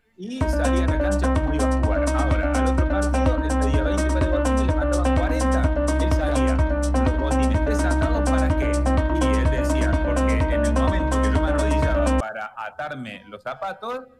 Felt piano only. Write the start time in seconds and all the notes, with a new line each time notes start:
0.41 D#4
0.53 D4
0.65 C4
0.88 D#4
1.00 D4
1.24 C4
1.36 D#4
1.48 D#4
1.59 C4
1.83 D#4
1.96 D4
2.07 D#4
2.19 D#4
2.31 D#4
2.43 D4
2.55 C4
2.78 D#4
2.90 D4
3.14 C4
3.26 D#4
3.38 D#4
3.50 C4
3.74 D#4
3.85 D4
3.98 D#4
4.09 D#4
4.21 D#4
4.33 D4
4.45 C4
4.69 D#4
4.81 D4
5.05 C4
5.17 D#4
5.29 D#4
5.41 C4
5.64 D#4
5.76 D4
5.88 D#4
6.00 D#4
6.11 D#4
6.23 D4
6.35 C4
6.59 D#4
6.70 D4
6.94 C4
7.06 D#4
7.18 D#4
7.31 C4
7.54 D#4
7.66 D4
7.79 D#4
7.91 D#4
8.03 D#4
8.15 D4
8.27 C4
8.50 D#4
8.62 D4
8.86 C4
8.98 D#4
9.10 D#4
9.21 C4
9.45 D#4
9.58 D4
9.70 D#4
9.81 D#4
9.93 D#4
10.05 D4
10.16 C4
10.41 D#4
10.52 D4
10.76 C4
10.87 D#4
11.00 D#4
11.12 C4
11.35 D#4
11.47 D4
11.59 D#4
11.71 D#4
11.82 D#4
11.94 D4
12.06 C4